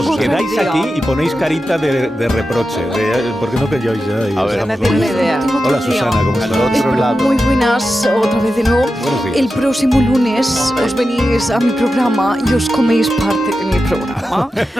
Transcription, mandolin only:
0.00 0.36 A#4 medium
0.39 0.58 C5 medium
0.59 0.82 F5 medium
0.83 1.01 D#5 medium
1.03 1.23 C5 medium
1.25 1.44 A#4 medium
1.46 1.53 G#4 medium
1.54 1.60 G#4 medium
1.62 1.68 G#4 soft
1.71 1.76 G#4 soft
1.78 1.83 G#4 medium
1.85 1.90 G#4 soft
1.92 1.97 G#4 medium
1.99 2.05 G#4 soft
2.30 2.50 G4 medium
2.52 2.92 A#4 medium
2.94 3.13 C5 loud
3.14 3.54 A#4 medium
3.57 3.64 G#4 medium
3.65 3.71 G#4 soft
3.72 3.79 G#4 soft
3.81 3.87 G#4 soft
3.88 3.93 G#4 soft
3.95 4.00 G#4 soft
4.01 4.08 G#4 medium
4.10 4.16 G#4 soft
4.17 4.24 G#4 soft
4.25 4.29 G#4 soft
4.31 4.38 G#4 soft
4.85 4.91 G#4 loud
5.07 5.48 A#4 medium
5.48 5.68 C5 loud
5.69 5.93 F5 loud
5.91 6.10 D#5 loud
6.12 6.33 C5 loud
6.35 6.40 A#4 medium
6.54 7.14 A4 loud
7.19 7.38 C5 medium
7.39 7.61 C5 loud
7.61 7.80 A#4 loud
7.81 7.87 G#4 loud
8.03 8.23 G4 loud
8.23 8.65 G#4 medium
8.65 8.81 G4 loud
8.83 9.01 G#4 medium
8.83 8.88 A#4 medium
9.03 9.47 A#4 loud
9.03 9.06 C5 medium
9.50 9.90 D#5 loud
9.91 10.13 G#4 loud
10.15 10.56 A#4 medium
10.56 10.77 C5 medium
10.77 10.83 F5 loud
10.97 11.17 D#5 loud
11.18 11.39 C5 medium
11.40 11.46 A#4 medium
11.61 11.68 G#4 medium
11.69 11.76 G#4 medium
11.78 11.84 G#4 medium
11.86 11.91 G#4 medium
11.92 11.98 G#4 medium
12.00 12.04 G#4 medium
12.05 12.12 G#4 medium
12.14 12.21 G#4 medium
12.47 12.53 G4 loud
12.69 13.05 A#4 loud
13.07 13.19 C5 loud
13.07 13.10 C#5 medium
13.20 13.25 C#5 loud
13.30 13.50 C5 loud
13.52 13.72 A#4 loud
13.72 13.77 G#4 medium
13.78 13.86 G#4 medium
13.87 13.93 G#4 medium
13.94 14.00 G#4 medium
14.01 14.06 G#4 medium
14.08 14.13 G#4 medium

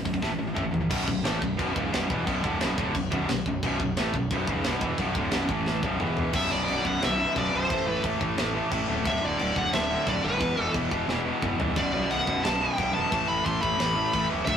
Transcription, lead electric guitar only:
6.36 6.51 E5 loud
6.52 6.83 D5 loud
6.87 7.02 F#5 loud
7.04 7.38 E5 loud
7.39 7.53 D5 medium
7.56 7.90 C5 medium
7.90 8.02 B4 medium
9.07 9.25 E5 loud
9.25 9.58 D5 loud
9.58 9.73 F#5 loud
9.73 10.05 E5 loud
10.08 10.23 D5 medium
10.24 10.71 B4 medium
11.78 12.09 D5 loud
12.11 12.42 F#5 medium
12.44 12.61 A5 loud
12.61 12.94 G5 loud
12.94 13.26 A5 loud
13.28 13.45 B5 loud
13.45 13.61 C6 loud
13.62 14.26 B5 loud
14.46 14.57 E5 loud

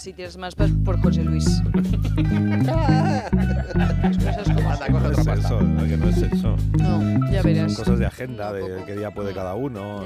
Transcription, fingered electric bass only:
0.59 1.01 G#1 medium
1.04 1.44 D#2 medium
1.46 1.73 G#1 medium
1.75 muted fingered electric bass stroke soft
1.89 2.29 G#1 medium
2.31 2.58 G#2 medium
2.75 2.87 G#1 medium
2.88 3.15 G#2 medium
3.32 3.59 C2 medium
3.74 4.01 F#1 medium
4.18 4.31 G#1 medium
4.46 4.73 G#1 medium
4.88 5.16 C2 medium
5.17 5.58 G#1 medium
5.61 6.01 D#2 medium
6.03 6.30 G#1 medium
6.32 muted fingered electric bass stroke soft
6.45 6.85 G#1 medium
6.88 7.15 G#2 medium
7.30 7.44 G#1 medium
7.45 7.72 G#2 medium
7.88 8.09 C2 medium

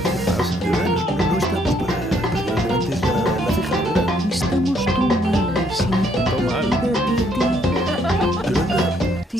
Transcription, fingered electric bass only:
0.06 0.24 C2 medium
0.28 0.55 F2 loud
0.64 1.00 F2 medium
1.09 1.43 C2 medium
1.43 1.61 F2 medium
1.65 2.01 B1 medium
2.12 2.39 A#1 loud
2.48 2.84 A#1 medium
2.94 3.02 F2 medium
3.03 3.22 D2 medium
3.28 3.45 D2 loud
3.50 3.86 D2 medium
3.96 4.24 F2 loud
4.33 4.68 F2 medium
4.77 5.11 C2 medium
5.11 5.29 F2 medium
5.33 5.70 C2 medium
5.80 6.08 A#1 loud
6.15 6.51 A#1 medium
6.62 6.70 C2 medium
6.73 6.90 D2 medium
6.97 7.14 D2 loud
7.18 7.54 C2 medium
7.64 7.92 F2 loud
7.99 8.35 F2 medium
8.46 8.79 C2 medium
8.79 8.97 F2 medium
9.02 9.24 F2 medium

